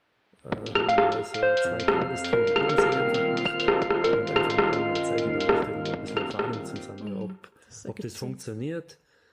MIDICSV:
0, 0, Header, 1, 6, 480
1, 0, Start_track
1, 0, Key_signature, -4, "minor"
1, 0, Tempo, 451128
1, 559, Time_signature, 4, 2, 24, 8
1, 9528, End_track
2, 0, Start_track
2, 0, Title_t, "Synth texture"
2, 0, Program_c, 0, 99
2, 558, Note_on_c, 0, 77, 82
2, 8250, Note_off_c, 0, 77, 0
2, 9528, End_track
3, 0, Start_track
3, 0, Title_t, "Soft synth lead"
3, 0, Program_c, 1, 80
3, 941, Note_on_c, 1, 77, 80
3, 1003, Note_off_c, 1, 77, 0
3, 1041, Note_on_c, 1, 77, 74
3, 1134, Note_off_c, 1, 77, 0
3, 1518, Note_on_c, 1, 72, 93
3, 1773, Note_off_c, 1, 72, 0
3, 2476, Note_on_c, 1, 70, 91
3, 2732, Note_off_c, 1, 70, 0
3, 2854, Note_on_c, 1, 70, 94
3, 3521, Note_off_c, 1, 70, 0
3, 4297, Note_on_c, 1, 70, 92
3, 4453, Note_off_c, 1, 70, 0
3, 9528, End_track
4, 0, Start_track
4, 0, Title_t, "Ambient pad"
4, 0, Program_c, 2, 92
4, 2480, Note_on_c, 2, 51, 86
4, 2615, Note_on_c, 2, 60, 85
4, 2629, Note_on_c, 2, 56, 73
4, 2924, Note_on_c, 2, 65, 76
4, 3280, Note_on_c, 2, 72, 81
4, 4396, Note_off_c, 2, 60, 0
4, 4682, Note_on_c, 2, 61, 81
4, 4957, Note_on_c, 2, 70, 90
4, 5183, Note_off_c, 2, 72, 0
4, 6320, Note_off_c, 2, 61, 0
4, 6458, Note_on_c, 2, 60, 76
4, 6761, Note_on_c, 2, 67, 70
4, 6907, Note_on_c, 2, 72, 84
4, 7096, Note_off_c, 2, 70, 0
4, 7101, Note_off_c, 2, 65, 0
4, 8232, Note_off_c, 2, 72, 0
4, 8235, Note_off_c, 2, 56, 0
4, 8236, Note_off_c, 2, 67, 0
4, 8239, Note_off_c, 2, 51, 0
4, 8242, Note_off_c, 2, 60, 0
4, 9528, End_track
5, 0, Start_track
5, 0, Title_t, "Detuned saw bass"
5, 0, Program_c, 3, 39
5, 554, Note_on_c, 3, 29, 96
5, 1264, Note_off_c, 3, 29, 0
5, 1753, Note_on_c, 3, 41, 82
5, 2464, Note_off_c, 3, 41, 0
5, 2476, Note_on_c, 3, 29, 100
5, 2703, Note_off_c, 3, 29, 0
5, 2713, Note_on_c, 3, 27, 88
5, 4384, Note_off_c, 3, 27, 0
5, 4391, Note_on_c, 3, 27, 96
5, 5103, Note_off_c, 3, 27, 0
5, 5592, Note_on_c, 3, 39, 78
5, 6304, Note_off_c, 3, 39, 0
5, 6313, Note_on_c, 3, 32, 96
5, 6541, Note_off_c, 3, 32, 0
5, 6555, Note_on_c, 3, 27, 86
5, 7509, Note_off_c, 3, 27, 0
5, 7516, Note_on_c, 3, 36, 97
5, 8225, Note_off_c, 3, 36, 0
5, 9528, End_track
6, 0, Start_track
6, 0, Title_t, "Drums"
6, 555, Note_on_c, 9, 36, 112
6, 662, Note_off_c, 9, 36, 0
6, 706, Note_on_c, 9, 42, 31
6, 802, Note_on_c, 9, 37, 60
6, 802, Note_on_c, 9, 75, 52
6, 812, Note_off_c, 9, 42, 0
6, 908, Note_off_c, 9, 37, 0
6, 908, Note_off_c, 9, 75, 0
6, 948, Note_on_c, 9, 42, 53
6, 1042, Note_on_c, 9, 37, 99
6, 1055, Note_off_c, 9, 42, 0
6, 1149, Note_off_c, 9, 37, 0
6, 1191, Note_on_c, 9, 42, 41
6, 1297, Note_off_c, 9, 42, 0
6, 1430, Note_on_c, 9, 42, 55
6, 1536, Note_off_c, 9, 42, 0
6, 1671, Note_on_c, 9, 42, 43
6, 1777, Note_off_c, 9, 42, 0
6, 1911, Note_on_c, 9, 42, 56
6, 2002, Note_on_c, 9, 37, 97
6, 2018, Note_off_c, 9, 42, 0
6, 2108, Note_off_c, 9, 37, 0
6, 2144, Note_on_c, 9, 36, 100
6, 2251, Note_off_c, 9, 36, 0
6, 2387, Note_on_c, 9, 42, 54
6, 2478, Note_on_c, 9, 36, 117
6, 2494, Note_off_c, 9, 42, 0
6, 2584, Note_off_c, 9, 36, 0
6, 2631, Note_on_c, 9, 42, 31
6, 2723, Note_on_c, 9, 37, 59
6, 2723, Note_on_c, 9, 75, 53
6, 2738, Note_off_c, 9, 42, 0
6, 2829, Note_off_c, 9, 37, 0
6, 2829, Note_off_c, 9, 75, 0
6, 2864, Note_on_c, 9, 36, 60
6, 2867, Note_on_c, 9, 42, 52
6, 2961, Note_on_c, 9, 37, 102
6, 2971, Note_off_c, 9, 36, 0
6, 2973, Note_off_c, 9, 42, 0
6, 3067, Note_off_c, 9, 37, 0
6, 3107, Note_on_c, 9, 42, 41
6, 3214, Note_off_c, 9, 42, 0
6, 3345, Note_on_c, 9, 42, 57
6, 3451, Note_off_c, 9, 42, 0
6, 3587, Note_on_c, 9, 42, 45
6, 3675, Note_on_c, 9, 36, 107
6, 3680, Note_on_c, 9, 75, 51
6, 3693, Note_off_c, 9, 42, 0
6, 3781, Note_off_c, 9, 36, 0
6, 3786, Note_off_c, 9, 75, 0
6, 3826, Note_on_c, 9, 42, 54
6, 3826, Note_on_c, 9, 75, 36
6, 3917, Note_on_c, 9, 37, 101
6, 3933, Note_off_c, 9, 42, 0
6, 3933, Note_off_c, 9, 75, 0
6, 4023, Note_off_c, 9, 37, 0
6, 4060, Note_on_c, 9, 36, 100
6, 4061, Note_on_c, 9, 42, 32
6, 4155, Note_on_c, 9, 37, 61
6, 4167, Note_off_c, 9, 36, 0
6, 4167, Note_off_c, 9, 42, 0
6, 4261, Note_off_c, 9, 37, 0
6, 4302, Note_on_c, 9, 42, 58
6, 4394, Note_on_c, 9, 36, 118
6, 4408, Note_off_c, 9, 42, 0
6, 4500, Note_off_c, 9, 36, 0
6, 4546, Note_on_c, 9, 42, 31
6, 4639, Note_on_c, 9, 37, 64
6, 4639, Note_on_c, 9, 75, 49
6, 4652, Note_off_c, 9, 42, 0
6, 4745, Note_off_c, 9, 37, 0
6, 4745, Note_off_c, 9, 75, 0
6, 4787, Note_on_c, 9, 42, 51
6, 4878, Note_on_c, 9, 37, 102
6, 4893, Note_off_c, 9, 42, 0
6, 4985, Note_off_c, 9, 37, 0
6, 5031, Note_on_c, 9, 42, 40
6, 5138, Note_off_c, 9, 42, 0
6, 5271, Note_on_c, 9, 42, 55
6, 5377, Note_off_c, 9, 42, 0
6, 5513, Note_on_c, 9, 42, 43
6, 5620, Note_off_c, 9, 42, 0
6, 5750, Note_on_c, 9, 42, 54
6, 5842, Note_on_c, 9, 37, 101
6, 5856, Note_off_c, 9, 42, 0
6, 5948, Note_off_c, 9, 37, 0
6, 5981, Note_on_c, 9, 36, 104
6, 6088, Note_off_c, 9, 36, 0
6, 6228, Note_on_c, 9, 42, 58
6, 6315, Note_on_c, 9, 36, 115
6, 6335, Note_off_c, 9, 42, 0
6, 6422, Note_off_c, 9, 36, 0
6, 6471, Note_on_c, 9, 42, 29
6, 6561, Note_on_c, 9, 37, 63
6, 6561, Note_on_c, 9, 75, 49
6, 6577, Note_off_c, 9, 42, 0
6, 6668, Note_off_c, 9, 37, 0
6, 6668, Note_off_c, 9, 75, 0
6, 6703, Note_on_c, 9, 36, 60
6, 6710, Note_on_c, 9, 42, 51
6, 6800, Note_on_c, 9, 37, 100
6, 6809, Note_off_c, 9, 36, 0
6, 6817, Note_off_c, 9, 42, 0
6, 6906, Note_off_c, 9, 37, 0
6, 6950, Note_on_c, 9, 42, 40
6, 7057, Note_off_c, 9, 42, 0
6, 7191, Note_on_c, 9, 42, 52
6, 7298, Note_off_c, 9, 42, 0
6, 7426, Note_on_c, 9, 42, 43
6, 7518, Note_on_c, 9, 36, 106
6, 7522, Note_on_c, 9, 75, 46
6, 7533, Note_off_c, 9, 42, 0
6, 7625, Note_off_c, 9, 36, 0
6, 7629, Note_off_c, 9, 75, 0
6, 7671, Note_on_c, 9, 42, 52
6, 7671, Note_on_c, 9, 75, 33
6, 7763, Note_on_c, 9, 37, 102
6, 7777, Note_off_c, 9, 42, 0
6, 7777, Note_off_c, 9, 75, 0
6, 7869, Note_off_c, 9, 37, 0
6, 7905, Note_on_c, 9, 36, 106
6, 7910, Note_on_c, 9, 42, 30
6, 8004, Note_on_c, 9, 37, 61
6, 8011, Note_off_c, 9, 36, 0
6, 8016, Note_off_c, 9, 42, 0
6, 8110, Note_off_c, 9, 37, 0
6, 8144, Note_on_c, 9, 42, 55
6, 8251, Note_off_c, 9, 42, 0
6, 9528, End_track
0, 0, End_of_file